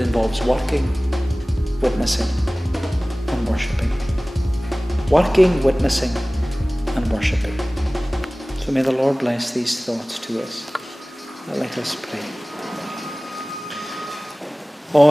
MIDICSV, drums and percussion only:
0, 0, Header, 1, 2, 480
1, 0, Start_track
1, 0, Tempo, 359281
1, 60, Time_signature, 4, 2, 24, 8
1, 19192, End_track
2, 0, Start_track
2, 0, Title_t, "Drums"
2, 60, Note_on_c, 9, 54, 95
2, 64, Note_on_c, 9, 36, 113
2, 65, Note_on_c, 9, 42, 92
2, 187, Note_on_c, 9, 38, 58
2, 194, Note_off_c, 9, 54, 0
2, 198, Note_off_c, 9, 36, 0
2, 199, Note_off_c, 9, 42, 0
2, 307, Note_off_c, 9, 38, 0
2, 307, Note_on_c, 9, 38, 53
2, 307, Note_on_c, 9, 42, 70
2, 308, Note_on_c, 9, 54, 74
2, 440, Note_off_c, 9, 38, 0
2, 440, Note_off_c, 9, 42, 0
2, 442, Note_off_c, 9, 54, 0
2, 532, Note_on_c, 9, 54, 88
2, 533, Note_on_c, 9, 38, 124
2, 546, Note_off_c, 9, 38, 0
2, 546, Note_on_c, 9, 38, 116
2, 546, Note_on_c, 9, 42, 92
2, 665, Note_off_c, 9, 54, 0
2, 667, Note_off_c, 9, 38, 0
2, 667, Note_on_c, 9, 38, 43
2, 680, Note_off_c, 9, 42, 0
2, 769, Note_off_c, 9, 38, 0
2, 769, Note_on_c, 9, 38, 95
2, 787, Note_on_c, 9, 42, 73
2, 791, Note_on_c, 9, 54, 67
2, 843, Note_off_c, 9, 38, 0
2, 843, Note_on_c, 9, 38, 88
2, 847, Note_off_c, 9, 54, 0
2, 847, Note_on_c, 9, 54, 64
2, 905, Note_off_c, 9, 38, 0
2, 905, Note_on_c, 9, 38, 40
2, 908, Note_off_c, 9, 38, 0
2, 908, Note_on_c, 9, 38, 97
2, 919, Note_off_c, 9, 54, 0
2, 919, Note_on_c, 9, 54, 74
2, 921, Note_off_c, 9, 42, 0
2, 965, Note_off_c, 9, 54, 0
2, 965, Note_on_c, 9, 54, 69
2, 974, Note_off_c, 9, 38, 0
2, 974, Note_on_c, 9, 38, 86
2, 1025, Note_off_c, 9, 54, 0
2, 1025, Note_on_c, 9, 54, 90
2, 1027, Note_on_c, 9, 42, 91
2, 1107, Note_off_c, 9, 38, 0
2, 1145, Note_on_c, 9, 36, 97
2, 1159, Note_off_c, 9, 54, 0
2, 1160, Note_off_c, 9, 42, 0
2, 1264, Note_on_c, 9, 42, 72
2, 1278, Note_off_c, 9, 36, 0
2, 1285, Note_on_c, 9, 54, 64
2, 1387, Note_off_c, 9, 42, 0
2, 1387, Note_on_c, 9, 42, 46
2, 1418, Note_off_c, 9, 54, 0
2, 1498, Note_on_c, 9, 54, 94
2, 1505, Note_off_c, 9, 42, 0
2, 1505, Note_on_c, 9, 38, 117
2, 1505, Note_on_c, 9, 42, 88
2, 1512, Note_off_c, 9, 38, 0
2, 1512, Note_on_c, 9, 38, 119
2, 1632, Note_off_c, 9, 54, 0
2, 1638, Note_off_c, 9, 42, 0
2, 1646, Note_off_c, 9, 38, 0
2, 1739, Note_on_c, 9, 54, 72
2, 1744, Note_on_c, 9, 36, 101
2, 1745, Note_on_c, 9, 42, 69
2, 1872, Note_off_c, 9, 42, 0
2, 1872, Note_off_c, 9, 54, 0
2, 1872, Note_on_c, 9, 42, 47
2, 1878, Note_off_c, 9, 36, 0
2, 1983, Note_off_c, 9, 42, 0
2, 1983, Note_on_c, 9, 42, 90
2, 1984, Note_on_c, 9, 36, 116
2, 1984, Note_on_c, 9, 54, 86
2, 2104, Note_off_c, 9, 36, 0
2, 2104, Note_on_c, 9, 36, 99
2, 2117, Note_off_c, 9, 42, 0
2, 2117, Note_off_c, 9, 54, 0
2, 2223, Note_on_c, 9, 54, 77
2, 2224, Note_on_c, 9, 42, 69
2, 2238, Note_off_c, 9, 36, 0
2, 2356, Note_off_c, 9, 54, 0
2, 2358, Note_off_c, 9, 42, 0
2, 2454, Note_on_c, 9, 38, 115
2, 2462, Note_off_c, 9, 38, 0
2, 2462, Note_on_c, 9, 38, 118
2, 2462, Note_on_c, 9, 42, 90
2, 2462, Note_on_c, 9, 54, 86
2, 2596, Note_off_c, 9, 38, 0
2, 2596, Note_off_c, 9, 42, 0
2, 2596, Note_off_c, 9, 54, 0
2, 2704, Note_on_c, 9, 42, 73
2, 2708, Note_on_c, 9, 54, 75
2, 2824, Note_on_c, 9, 38, 48
2, 2837, Note_off_c, 9, 42, 0
2, 2841, Note_off_c, 9, 54, 0
2, 2936, Note_on_c, 9, 46, 86
2, 2945, Note_off_c, 9, 38, 0
2, 2945, Note_on_c, 9, 38, 109
2, 2945, Note_on_c, 9, 42, 82
2, 3061, Note_off_c, 9, 42, 0
2, 3061, Note_on_c, 9, 42, 44
2, 3069, Note_off_c, 9, 46, 0
2, 3079, Note_off_c, 9, 38, 0
2, 3183, Note_on_c, 9, 54, 71
2, 3185, Note_on_c, 9, 36, 90
2, 3186, Note_off_c, 9, 42, 0
2, 3186, Note_on_c, 9, 42, 64
2, 3305, Note_off_c, 9, 42, 0
2, 3305, Note_on_c, 9, 38, 107
2, 3305, Note_on_c, 9, 42, 82
2, 3317, Note_off_c, 9, 54, 0
2, 3318, Note_off_c, 9, 36, 0
2, 3419, Note_off_c, 9, 38, 0
2, 3419, Note_on_c, 9, 38, 122
2, 3423, Note_on_c, 9, 54, 83
2, 3439, Note_off_c, 9, 42, 0
2, 3545, Note_on_c, 9, 36, 91
2, 3548, Note_on_c, 9, 42, 66
2, 3553, Note_off_c, 9, 38, 0
2, 3556, Note_off_c, 9, 54, 0
2, 3656, Note_on_c, 9, 54, 73
2, 3666, Note_off_c, 9, 42, 0
2, 3666, Note_on_c, 9, 38, 106
2, 3666, Note_on_c, 9, 42, 82
2, 3679, Note_off_c, 9, 36, 0
2, 3783, Note_off_c, 9, 38, 0
2, 3783, Note_off_c, 9, 42, 0
2, 3783, Note_on_c, 9, 38, 109
2, 3783, Note_on_c, 9, 42, 83
2, 3790, Note_off_c, 9, 54, 0
2, 3897, Note_on_c, 9, 54, 89
2, 3904, Note_on_c, 9, 36, 117
2, 3905, Note_off_c, 9, 42, 0
2, 3905, Note_on_c, 9, 42, 90
2, 3917, Note_off_c, 9, 38, 0
2, 4024, Note_on_c, 9, 38, 60
2, 4030, Note_off_c, 9, 54, 0
2, 4038, Note_off_c, 9, 36, 0
2, 4038, Note_off_c, 9, 42, 0
2, 4144, Note_off_c, 9, 38, 0
2, 4144, Note_on_c, 9, 38, 52
2, 4144, Note_on_c, 9, 42, 71
2, 4148, Note_on_c, 9, 54, 72
2, 4278, Note_off_c, 9, 38, 0
2, 4278, Note_off_c, 9, 42, 0
2, 4282, Note_off_c, 9, 54, 0
2, 4375, Note_on_c, 9, 54, 89
2, 4383, Note_on_c, 9, 38, 120
2, 4383, Note_on_c, 9, 42, 89
2, 4387, Note_off_c, 9, 38, 0
2, 4387, Note_on_c, 9, 38, 118
2, 4505, Note_off_c, 9, 38, 0
2, 4505, Note_on_c, 9, 38, 43
2, 4509, Note_off_c, 9, 54, 0
2, 4517, Note_off_c, 9, 42, 0
2, 4624, Note_on_c, 9, 42, 72
2, 4626, Note_on_c, 9, 54, 72
2, 4638, Note_off_c, 9, 38, 0
2, 4745, Note_on_c, 9, 38, 39
2, 4757, Note_off_c, 9, 42, 0
2, 4760, Note_off_c, 9, 54, 0
2, 4862, Note_on_c, 9, 42, 92
2, 4867, Note_on_c, 9, 54, 82
2, 4879, Note_off_c, 9, 38, 0
2, 4984, Note_on_c, 9, 36, 100
2, 4995, Note_off_c, 9, 42, 0
2, 5000, Note_off_c, 9, 54, 0
2, 5103, Note_off_c, 9, 36, 0
2, 5103, Note_on_c, 9, 36, 106
2, 5104, Note_on_c, 9, 54, 74
2, 5105, Note_on_c, 9, 42, 80
2, 5225, Note_on_c, 9, 38, 54
2, 5237, Note_off_c, 9, 36, 0
2, 5238, Note_off_c, 9, 42, 0
2, 5238, Note_off_c, 9, 54, 0
2, 5340, Note_on_c, 9, 54, 97
2, 5345, Note_off_c, 9, 38, 0
2, 5345, Note_on_c, 9, 38, 47
2, 5345, Note_on_c, 9, 42, 63
2, 5348, Note_off_c, 9, 38, 0
2, 5348, Note_on_c, 9, 38, 120
2, 5464, Note_on_c, 9, 36, 103
2, 5465, Note_off_c, 9, 42, 0
2, 5465, Note_on_c, 9, 42, 86
2, 5474, Note_off_c, 9, 54, 0
2, 5481, Note_off_c, 9, 38, 0
2, 5585, Note_on_c, 9, 38, 55
2, 5587, Note_on_c, 9, 54, 71
2, 5598, Note_off_c, 9, 36, 0
2, 5598, Note_off_c, 9, 42, 0
2, 5704, Note_off_c, 9, 38, 0
2, 5704, Note_on_c, 9, 38, 47
2, 5704, Note_on_c, 9, 42, 64
2, 5705, Note_off_c, 9, 42, 0
2, 5705, Note_on_c, 9, 42, 42
2, 5720, Note_off_c, 9, 54, 0
2, 5818, Note_on_c, 9, 54, 87
2, 5822, Note_off_c, 9, 42, 0
2, 5822, Note_on_c, 9, 42, 90
2, 5823, Note_on_c, 9, 36, 114
2, 5837, Note_off_c, 9, 38, 0
2, 5943, Note_off_c, 9, 36, 0
2, 5943, Note_on_c, 9, 36, 97
2, 5951, Note_off_c, 9, 54, 0
2, 5955, Note_off_c, 9, 42, 0
2, 6061, Note_on_c, 9, 42, 70
2, 6061, Note_on_c, 9, 54, 72
2, 6076, Note_off_c, 9, 36, 0
2, 6188, Note_on_c, 9, 38, 48
2, 6194, Note_off_c, 9, 42, 0
2, 6194, Note_off_c, 9, 54, 0
2, 6299, Note_on_c, 9, 54, 81
2, 6300, Note_off_c, 9, 38, 0
2, 6300, Note_on_c, 9, 38, 115
2, 6300, Note_on_c, 9, 42, 89
2, 6306, Note_off_c, 9, 38, 0
2, 6306, Note_on_c, 9, 38, 119
2, 6433, Note_off_c, 9, 54, 0
2, 6434, Note_off_c, 9, 42, 0
2, 6440, Note_off_c, 9, 38, 0
2, 6540, Note_on_c, 9, 38, 59
2, 6540, Note_on_c, 9, 42, 72
2, 6540, Note_on_c, 9, 54, 71
2, 6661, Note_off_c, 9, 38, 0
2, 6661, Note_on_c, 9, 38, 47
2, 6673, Note_off_c, 9, 54, 0
2, 6674, Note_off_c, 9, 42, 0
2, 6775, Note_on_c, 9, 46, 74
2, 6780, Note_on_c, 9, 42, 91
2, 6782, Note_on_c, 9, 36, 117
2, 6795, Note_off_c, 9, 38, 0
2, 6898, Note_off_c, 9, 42, 0
2, 6898, Note_on_c, 9, 42, 46
2, 6902, Note_on_c, 9, 38, 51
2, 6908, Note_off_c, 9, 46, 0
2, 6916, Note_off_c, 9, 36, 0
2, 7021, Note_off_c, 9, 42, 0
2, 7021, Note_on_c, 9, 42, 73
2, 7028, Note_on_c, 9, 54, 66
2, 7036, Note_off_c, 9, 38, 0
2, 7142, Note_on_c, 9, 38, 56
2, 7155, Note_off_c, 9, 42, 0
2, 7161, Note_off_c, 9, 54, 0
2, 7260, Note_off_c, 9, 38, 0
2, 7260, Note_on_c, 9, 38, 118
2, 7260, Note_on_c, 9, 54, 86
2, 7261, Note_off_c, 9, 38, 0
2, 7261, Note_on_c, 9, 38, 118
2, 7261, Note_on_c, 9, 42, 90
2, 7382, Note_off_c, 9, 38, 0
2, 7382, Note_on_c, 9, 38, 52
2, 7394, Note_off_c, 9, 54, 0
2, 7395, Note_off_c, 9, 42, 0
2, 7503, Note_on_c, 9, 42, 73
2, 7505, Note_on_c, 9, 54, 67
2, 7516, Note_off_c, 9, 38, 0
2, 7636, Note_off_c, 9, 42, 0
2, 7639, Note_off_c, 9, 54, 0
2, 7742, Note_on_c, 9, 42, 89
2, 7743, Note_on_c, 9, 36, 114
2, 7743, Note_on_c, 9, 54, 91
2, 7863, Note_on_c, 9, 38, 60
2, 7875, Note_off_c, 9, 42, 0
2, 7876, Note_off_c, 9, 54, 0
2, 7877, Note_off_c, 9, 36, 0
2, 7984, Note_on_c, 9, 54, 75
2, 7986, Note_off_c, 9, 38, 0
2, 7986, Note_on_c, 9, 38, 53
2, 7986, Note_on_c, 9, 42, 67
2, 8118, Note_off_c, 9, 54, 0
2, 8120, Note_off_c, 9, 38, 0
2, 8120, Note_off_c, 9, 42, 0
2, 8222, Note_on_c, 9, 38, 117
2, 8225, Note_off_c, 9, 38, 0
2, 8225, Note_on_c, 9, 38, 120
2, 8225, Note_on_c, 9, 42, 92
2, 8230, Note_on_c, 9, 54, 98
2, 8345, Note_off_c, 9, 38, 0
2, 8345, Note_on_c, 9, 38, 43
2, 8359, Note_off_c, 9, 42, 0
2, 8364, Note_off_c, 9, 54, 0
2, 8466, Note_on_c, 9, 42, 72
2, 8475, Note_on_c, 9, 54, 65
2, 8479, Note_off_c, 9, 38, 0
2, 8585, Note_on_c, 9, 38, 40
2, 8600, Note_off_c, 9, 42, 0
2, 8609, Note_off_c, 9, 54, 0
2, 8702, Note_on_c, 9, 42, 92
2, 8712, Note_on_c, 9, 54, 84
2, 8719, Note_off_c, 9, 38, 0
2, 8824, Note_on_c, 9, 36, 96
2, 8835, Note_off_c, 9, 42, 0
2, 8846, Note_off_c, 9, 54, 0
2, 8940, Note_on_c, 9, 54, 74
2, 8944, Note_on_c, 9, 42, 72
2, 8957, Note_off_c, 9, 36, 0
2, 9064, Note_off_c, 9, 42, 0
2, 9064, Note_on_c, 9, 42, 45
2, 9074, Note_off_c, 9, 54, 0
2, 9176, Note_on_c, 9, 38, 127
2, 9176, Note_on_c, 9, 54, 91
2, 9184, Note_off_c, 9, 38, 0
2, 9184, Note_off_c, 9, 42, 0
2, 9184, Note_on_c, 9, 38, 122
2, 9184, Note_on_c, 9, 42, 92
2, 9310, Note_off_c, 9, 54, 0
2, 9317, Note_off_c, 9, 38, 0
2, 9317, Note_off_c, 9, 42, 0
2, 9422, Note_on_c, 9, 36, 100
2, 9422, Note_on_c, 9, 42, 73
2, 9423, Note_on_c, 9, 54, 64
2, 9543, Note_off_c, 9, 42, 0
2, 9543, Note_on_c, 9, 42, 43
2, 9556, Note_off_c, 9, 36, 0
2, 9557, Note_off_c, 9, 54, 0
2, 9656, Note_on_c, 9, 54, 93
2, 9660, Note_off_c, 9, 42, 0
2, 9660, Note_on_c, 9, 42, 90
2, 9662, Note_on_c, 9, 36, 110
2, 9782, Note_off_c, 9, 36, 0
2, 9782, Note_on_c, 9, 36, 99
2, 9790, Note_off_c, 9, 54, 0
2, 9794, Note_off_c, 9, 42, 0
2, 9899, Note_on_c, 9, 42, 69
2, 9900, Note_on_c, 9, 54, 72
2, 9915, Note_off_c, 9, 36, 0
2, 10026, Note_on_c, 9, 38, 46
2, 10033, Note_off_c, 9, 42, 0
2, 10034, Note_off_c, 9, 54, 0
2, 10140, Note_off_c, 9, 38, 0
2, 10140, Note_on_c, 9, 38, 116
2, 10141, Note_off_c, 9, 38, 0
2, 10141, Note_on_c, 9, 38, 118
2, 10141, Note_on_c, 9, 42, 90
2, 10148, Note_on_c, 9, 54, 89
2, 10275, Note_off_c, 9, 38, 0
2, 10275, Note_off_c, 9, 42, 0
2, 10281, Note_off_c, 9, 54, 0
2, 10370, Note_on_c, 9, 54, 83
2, 10380, Note_on_c, 9, 38, 109
2, 10382, Note_off_c, 9, 38, 0
2, 10382, Note_on_c, 9, 38, 60
2, 10382, Note_on_c, 9, 42, 73
2, 10494, Note_off_c, 9, 38, 0
2, 10494, Note_on_c, 9, 38, 112
2, 10499, Note_off_c, 9, 54, 0
2, 10499, Note_on_c, 9, 54, 76
2, 10501, Note_off_c, 9, 38, 0
2, 10501, Note_on_c, 9, 38, 48
2, 10516, Note_off_c, 9, 42, 0
2, 10614, Note_on_c, 9, 46, 85
2, 10620, Note_off_c, 9, 38, 0
2, 10620, Note_on_c, 9, 38, 109
2, 10620, Note_on_c, 9, 42, 84
2, 10632, Note_off_c, 9, 54, 0
2, 10737, Note_off_c, 9, 42, 0
2, 10737, Note_on_c, 9, 42, 45
2, 10740, Note_off_c, 9, 38, 0
2, 10740, Note_on_c, 9, 38, 50
2, 10747, Note_off_c, 9, 46, 0
2, 10858, Note_on_c, 9, 54, 81
2, 10859, Note_off_c, 9, 38, 0
2, 10859, Note_off_c, 9, 42, 0
2, 10859, Note_on_c, 9, 38, 110
2, 10859, Note_on_c, 9, 42, 85
2, 10981, Note_off_c, 9, 38, 0
2, 10981, Note_on_c, 9, 38, 40
2, 10991, Note_off_c, 9, 54, 0
2, 10993, Note_off_c, 9, 42, 0
2, 11100, Note_on_c, 9, 42, 62
2, 11105, Note_on_c, 9, 54, 61
2, 11114, Note_off_c, 9, 38, 0
2, 11216, Note_off_c, 9, 54, 0
2, 11216, Note_on_c, 9, 54, 81
2, 11221, Note_on_c, 9, 38, 36
2, 11234, Note_off_c, 9, 42, 0
2, 11341, Note_off_c, 9, 38, 0
2, 11341, Note_on_c, 9, 38, 41
2, 11341, Note_on_c, 9, 42, 72
2, 11349, Note_off_c, 9, 54, 0
2, 11453, Note_on_c, 9, 54, 63
2, 11475, Note_off_c, 9, 38, 0
2, 11475, Note_off_c, 9, 42, 0
2, 11571, Note_off_c, 9, 54, 0
2, 11571, Note_on_c, 9, 54, 81
2, 11705, Note_off_c, 9, 54, 0
2, 11809, Note_on_c, 9, 54, 67
2, 11942, Note_off_c, 9, 54, 0
2, 12057, Note_on_c, 9, 54, 76
2, 12190, Note_off_c, 9, 54, 0
2, 12294, Note_on_c, 9, 54, 57
2, 12428, Note_off_c, 9, 54, 0
2, 12540, Note_on_c, 9, 54, 77
2, 12674, Note_off_c, 9, 54, 0
2, 12780, Note_on_c, 9, 54, 60
2, 12914, Note_off_c, 9, 54, 0
2, 13029, Note_on_c, 9, 54, 75
2, 13162, Note_off_c, 9, 54, 0
2, 13261, Note_on_c, 9, 54, 53
2, 13381, Note_on_c, 9, 42, 38
2, 13395, Note_off_c, 9, 54, 0
2, 13503, Note_on_c, 9, 54, 73
2, 13515, Note_off_c, 9, 42, 0
2, 13636, Note_off_c, 9, 54, 0
2, 13730, Note_on_c, 9, 54, 62
2, 13864, Note_off_c, 9, 54, 0
2, 13866, Note_on_c, 9, 38, 42
2, 13980, Note_on_c, 9, 54, 78
2, 13999, Note_off_c, 9, 38, 0
2, 14113, Note_off_c, 9, 54, 0
2, 14224, Note_on_c, 9, 54, 61
2, 14357, Note_off_c, 9, 54, 0
2, 14467, Note_on_c, 9, 46, 64
2, 14580, Note_on_c, 9, 42, 38
2, 14600, Note_off_c, 9, 46, 0
2, 14714, Note_off_c, 9, 42, 0
2, 14715, Note_on_c, 9, 54, 60
2, 14849, Note_off_c, 9, 54, 0
2, 14944, Note_on_c, 9, 54, 71
2, 15077, Note_off_c, 9, 54, 0
2, 15182, Note_on_c, 9, 54, 58
2, 15316, Note_off_c, 9, 54, 0
2, 15413, Note_on_c, 9, 54, 81
2, 15547, Note_off_c, 9, 54, 0
2, 15661, Note_on_c, 9, 54, 63
2, 15795, Note_off_c, 9, 54, 0
2, 15906, Note_on_c, 9, 54, 80
2, 16039, Note_off_c, 9, 54, 0
2, 16135, Note_on_c, 9, 54, 56
2, 16141, Note_on_c, 9, 38, 70
2, 16202, Note_off_c, 9, 54, 0
2, 16202, Note_on_c, 9, 54, 53
2, 16206, Note_off_c, 9, 38, 0
2, 16206, Note_on_c, 9, 38, 78
2, 16255, Note_off_c, 9, 54, 0
2, 16255, Note_on_c, 9, 54, 57
2, 16266, Note_off_c, 9, 38, 0
2, 16266, Note_on_c, 9, 38, 76
2, 16322, Note_off_c, 9, 54, 0
2, 16322, Note_on_c, 9, 54, 56
2, 16328, Note_off_c, 9, 38, 0
2, 16328, Note_on_c, 9, 38, 72
2, 16387, Note_off_c, 9, 54, 0
2, 16387, Note_on_c, 9, 54, 83
2, 16462, Note_off_c, 9, 38, 0
2, 16521, Note_off_c, 9, 54, 0
2, 16625, Note_on_c, 9, 54, 57
2, 16759, Note_off_c, 9, 54, 0
2, 16864, Note_on_c, 9, 54, 69
2, 16998, Note_off_c, 9, 54, 0
2, 17109, Note_on_c, 9, 54, 65
2, 17219, Note_on_c, 9, 42, 36
2, 17242, Note_off_c, 9, 54, 0
2, 17337, Note_on_c, 9, 54, 80
2, 17352, Note_off_c, 9, 42, 0
2, 17470, Note_off_c, 9, 54, 0
2, 17589, Note_on_c, 9, 54, 62
2, 17704, Note_on_c, 9, 38, 42
2, 17723, Note_off_c, 9, 54, 0
2, 17832, Note_on_c, 9, 54, 77
2, 17837, Note_off_c, 9, 38, 0
2, 17965, Note_off_c, 9, 54, 0
2, 18063, Note_on_c, 9, 54, 56
2, 18196, Note_off_c, 9, 54, 0
2, 18309, Note_on_c, 9, 46, 63
2, 18434, Note_on_c, 9, 42, 36
2, 18443, Note_off_c, 9, 46, 0
2, 18547, Note_on_c, 9, 54, 60
2, 18568, Note_off_c, 9, 42, 0
2, 18681, Note_off_c, 9, 54, 0
2, 18796, Note_on_c, 9, 54, 78
2, 18929, Note_off_c, 9, 54, 0
2, 19031, Note_on_c, 9, 54, 62
2, 19165, Note_off_c, 9, 54, 0
2, 19192, End_track
0, 0, End_of_file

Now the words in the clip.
involves working, witnessing, and worshipping. Working, witnessing, and worshipping. So may the Lord bless these thoughts to us. Let us pray. Oh,